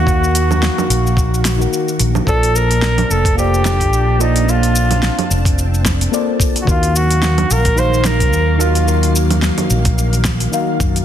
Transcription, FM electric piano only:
0.00 0.04 D#3 loud
0.00 0.05 D#4 medium
0.00 0.07 F#4 medium
0.00 0.08 A#4 medium
0.00 0.09 F5 loud
0.04 1.55 D#3 medium
0.04 1.56 D#4 medium
0.04 1.57 F#4 medium
0.04 1.57 A#4 medium
0.09 1.58 F5 medium
1.57 2.23 D#3 medium
1.57 2.23 D#4 medium
1.57 2.24 F#4 medium
1.57 2.24 A#4 medium
1.61 2.25 F#5 medium
2.24 3.33 A#3 medium
2.24 3.34 F4 medium
2.24 3.35 C5 medium
2.24 3.34 A5 medium
2.29 3.35 D5 loud
3.35 4.16 A#3 medium
3.35 4.16 F4 medium
3.35 4.17 A4 medium
3.35 4.18 C5 medium
3.40 4.18 D5 loud
4.19 4.44 A#3 medium
4.19 4.44 F4 medium
4.19 4.45 A4 medium
4.19 4.45 C5 medium
4.19 4.45 D5 loud
4.45 6.08 A#3 medium
4.45 6.09 F4 medium
4.45 6.10 A4 medium
4.45 6.10 C5 medium
4.50 6.11 D5 medium
6.11 6.64 A#3 medium
6.11 6.64 F4 medium
6.11 6.65 A4 medium
6.11 6.65 C5 medium
6.11 6.65 D5 loud
6.64 7.73 D#3 medium
6.64 7.74 D#4 medium
6.64 7.74 F#4 medium
6.64 7.75 A#4 medium
6.69 7.76 F5 loud
7.75 8.56 D#3 loud
7.75 8.57 D#4 medium
7.75 8.57 F#4 medium
7.75 8.58 A#4 medium
7.80 8.58 F5 loud
8.58 8.83 D#3 loud
8.58 8.84 D#4 medium
8.58 8.84 F#4 medium
8.58 8.85 A#4 medium
8.58 8.85 F5 loud
8.84 10.48 D#3 medium
8.84 10.49 D#4 medium
8.84 10.50 F#4 medium
8.84 10.50 A#4 medium
8.89 10.51 F5 medium
10.52 11.04 D#3 loud
10.52 11.05 D#4 medium
10.52 11.05 F#4 medium
10.52 11.05 A#4 medium
10.52 11.05 F5 loud

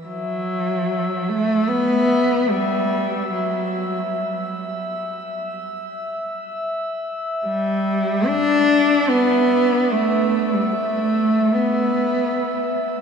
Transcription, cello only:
0.06 1.31 F#3 medium
1.29 1.71 A3 medium
1.69 2.51 B3 medium
2.50 3.32 G3 medium
3.32 4.12 F#3 medium
7.45 8.27 G3 medium
8.26 9.11 D4 loud
9.09 9.93 B3 loud
9.92 10.56 A3 medium
10.54 10.74 G3 medium
10.72 11.56 A3 medium
11.54 12.79 B3 medium

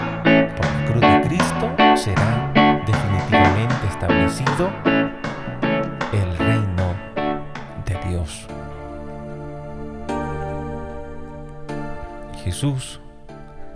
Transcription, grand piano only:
4.08 4.26 C#4 medium
4.08 4.26 E4 medium
4.08 4.27 A4 loud
4.85 5.03 C#4 medium
4.85 5.03 E4 medium
4.85 5.03 A4 medium
5.62 5.80 C#4 medium
5.62 5.80 E4 medium
5.62 5.80 A4 medium
5.84 5.91 E4 soft
5.84 5.91 A4 soft
6.39 6.57 C#4 medium
6.39 6.57 E4 medium
6.39 6.57 A4 loud
7.16 7.34 D4 medium
7.16 7.34 F#4 medium
7.16 7.34 A4 loud
7.93 8.11 D4 medium
7.93 8.11 F#4 medium
7.93 8.11 A4 medium
8.70 8.88 D4 medium
8.70 8.88 F#4 medium
8.70 8.88 A4 loud
8.92 8.99 F#4 soft
8.92 8.99 A4 soft
9.47 9.65 D4 medium
9.47 9.65 F#4 medium
9.47 9.65 A4 medium

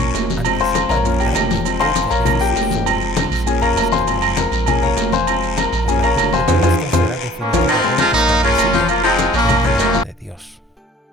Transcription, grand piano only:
0.00 0.28 F3 medium
0.00 0.28 A#3 medium
0.00 0.28 C#4 medium
0.00 0.27 C#6 loud
0.45 1.02 F3 medium
0.45 1.02 G#3 medium
0.45 1.03 C4 medium
0.61 0.88 C5 medium
0.61 0.88 F5 medium
0.61 0.88 G#5 medium
0.61 0.88 C6 loud
0.89 1.18 A#4 medium
0.89 1.18 C#5 medium
0.89 1.18 F5 medium
0.89 1.18 A#5 loud
1.05 1.62 F3 medium
1.05 1.62 A#3 medium
1.05 1.63 C#4 medium
1.20 1.63 G4 medium
1.20 1.62 G5 medium
1.65 1.85 F3 soft
1.65 1.85 G#3 medium
1.65 1.86 C4 medium
1.80 2.08 C5 medium
1.80 2.09 F5 loud
1.80 2.09 G#5 medium
1.80 2.08 C6 loud
2.10 2.39 A#4 medium
2.10 2.39 C#5 medium
2.10 2.39 F5 medium
2.10 2.39 A#5 loud
2.25 2.83 F3 medium
2.25 2.83 A#3 medium
2.25 2.83 C#4 medium
2.41 2.83 G4 medium
2.41 2.83 G5 loud
2.85 3.43 F3 medium
2.85 3.43 G#3 medium
2.85 3.44 C4 medium
3.46 4.04 F3 medium
3.46 4.04 A#3 medium
3.46 4.04 C#4 medium
3.46 3.62 G#4 medium
3.46 3.61 G#5 medium
3.62 3.90 A#4 medium
3.62 3.90 C#5 medium
3.62 3.90 F5 medium
3.62 3.90 A#5 loud
3.92 4.34 C5 medium
3.92 4.34 F5 medium
3.92 4.34 G#5 medium
3.92 4.34 C6 loud
4.07 4.64 F3 medium
4.07 4.64 G#3 medium
4.07 4.65 C4 medium
4.37 4.79 A#4 medium
4.37 4.79 A#5 medium
4.67 5.10 F3 medium
4.67 5.11 A#3 medium
4.67 5.11 C#4 medium
4.67 4.82 G#4 medium
4.67 4.82 G#5 loud
4.83 5.11 A#4 medium
4.83 5.11 C#5 medium
4.83 5.11 F5 medium
4.83 5.10 A#5 loud
5.13 5.55 C5 medium
5.13 5.55 F5 medium
5.13 5.55 G#5 medium
5.13 5.55 C6 loud
5.28 5.71 F3 medium
5.28 5.71 G#3 medium
5.28 5.71 C4 medium
5.59 6.00 A#4 medium
5.59 6.00 A#5 medium
5.87 6.08 F3 medium
5.87 6.08 A#3 medium
5.87 6.08 C#4 medium
5.87 6.03 G#4 medium
5.87 6.03 G#5 medium
6.04 6.31 A#4 medium
6.04 6.32 C#5 medium
6.04 6.31 F5 medium
6.04 6.31 A#5 loud
6.33 6.47 C5 medium
6.33 6.47 F5 loud
6.33 6.48 G#5 loud
6.33 6.47 C6 loud
6.48 6.58 F4 loud
6.48 6.58 G#4 medium
6.48 6.58 C5 medium
6.63 6.73 F4 loud
6.63 6.73 G#4 loud
6.63 6.73 C5 loud
6.93 7.03 F4 loud
6.93 7.03 G#4 loud
6.93 7.03 C5 loud
7.54 7.63 F4 loud
7.54 7.63 A#4 loud
7.54 7.63 C#5 loud
7.84 8.08 G#3 medium
7.84 8.09 G#4 medium
7.84 8.09 C5 medium
8.13 8.38 A#3 medium
8.13 8.38 A#4 medium
8.13 8.39 C#5 medium
8.44 8.69 A#3 medium
8.44 8.69 A#4 medium
8.44 8.69 C#5 medium
8.73 8.86 F3 medium
8.73 8.86 F4 loud
8.73 8.86 F5 medium
8.88 9.01 F3 medium
8.88 9.01 F4 medium
8.88 9.01 F5 medium
9.03 9.28 F3 loud
9.03 9.28 F4 loud
9.03 9.29 F5 loud
9.34 9.59 A#3 medium
9.34 9.59 A#4 medium
9.34 9.59 C#5 medium
9.64 9.89 A#3 medium
9.64 9.89 A#4 medium
9.64 9.89 C#5 medium
9.94 10.03 F3 medium
9.94 10.03 F4 loud
9.94 10.03 F5 loud

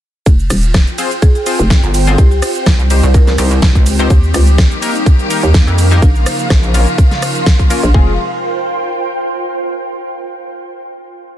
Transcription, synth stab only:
0.98 1.11 C4 medium
0.98 1.11 F4 medium
0.98 1.11 G#4 medium
0.98 1.11 C5 medium
1.46 1.59 C4 medium
1.46 1.59 F4 medium
1.46 1.59 G#4 medium
1.46 1.59 C5 loud
2.07 2.17 C4 loud
2.07 2.17 F4 medium
2.07 2.17 G#4 medium
2.07 2.17 C5 loud
2.90 3.03 C4 medium
2.90 3.03 D#4 medium
2.90 3.03 G4 medium
2.90 3.03 C5 medium
3.38 3.51 C4 medium
3.38 3.51 D#4 medium
3.38 3.51 G4 medium
3.38 3.51 C5 medium
3.99 4.09 C4 loud
3.99 4.09 D#4 medium
3.99 4.09 G4 medium
3.99 4.09 C5 loud
4.82 4.95 A#3 medium
4.82 4.95 D#4 medium
4.82 4.95 G4 medium
4.82 4.95 A#4 medium
5.30 5.43 A#3 medium
5.30 5.43 D#4 medium
5.30 5.43 G4 medium
5.30 5.43 A#4 loud
5.91 6.01 A#3 loud
5.91 6.01 D#4 medium
5.91 6.01 G4 loud
5.91 6.01 A#4 loud
6.74 6.87 A#3 medium
6.74 6.87 C#4 medium
6.74 6.87 F4 medium
6.74 6.87 A#4 medium
7.70 7.83 A#3 medium
7.70 7.83 C#4 medium
7.70 7.83 F4 medium
7.70 7.83 A#4 loud
7.94 8.13 G#3 medium
7.94 8.13 C4 medium
7.94 8.13 F4 medium
7.94 8.13 G#4 loud

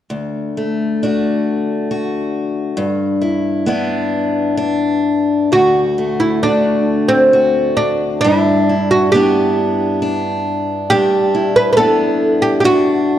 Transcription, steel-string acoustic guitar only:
0.10 2.76 D2 soft
0.57 1.03 A3 soft
1.03 2.86 A3 soft
1.03 3.25 D4 soft
1.03 1.90 F#4 soft
1.91 2.86 F#4 soft
2.77 5.51 G2 medium
3.22 3.66 E4 soft
3.66 5.61 B3 medium
3.66 4.57 D4 medium
3.66 5.61 E4 soft
4.57 5.52 D4 medium
5.52 8.24 D2 medium
5.52 6.44 F#4 soft
5.98 6.43 A3 soft
6.43 8.34 A3 soft
6.43 8.25 D4 soft
6.43 7.32 F#4 soft
7.33 8.24 F#4 soft
8.24 10.90 G2 medium
8.24 9.15 D4 medium
8.69 9.15 E4 soft
9.14 11.77 B3 soft
9.14 10.02 D4 medium
9.14 11.34 E4 soft
10.02 10.91 D4 soft
10.91 13.18 G2 medium
10.91 11.78 D4 medium
11.35 11.77 E4 soft
11.77 13.18 B3 soft
11.77 12.64 D4 soft
11.77 13.18 E4 medium
12.64 13.18 D4 medium

